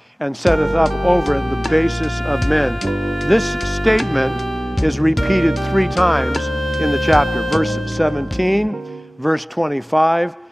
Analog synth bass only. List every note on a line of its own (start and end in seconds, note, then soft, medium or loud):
0.48 1.22 G1 medium
1.27 2.45 A#1 medium
2.43 2.79 G#1 medium
2.84 3.58 G1 loud
3.62 3.97 G1 medium
4.02 4.75 B1 medium
4.78 5.14 C#2 medium
5.19 5.93 C2 loud
5.98 7.11 D2 medium
7.14 7.49 A#1 medium
7.55 8.29 A1 medium
8.32 8.67 A1 medium